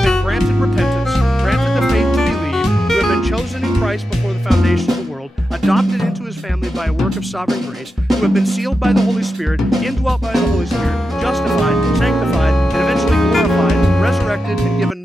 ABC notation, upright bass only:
X:1
M:4/4
L:1/8
Q:"Swing" 1/4=161
K:Bbm
V:1 name="Upright bass" clef=bass
G,,,2 A,,,2 B,,,2 C,,2 | B,,,2 D,,2 F,,2 (3A,, F,, D,, | F,,2 G,,2 A,,2 B,,2 | F,, z6 z |
z8 | z8 | z8 | (3F,, D,, B,,, E,,2 D,,2 C,,2 |
B,,,2 C,,2 D,,2 E,,2 | F,,2 G,,2 A,,2 B,,2 |]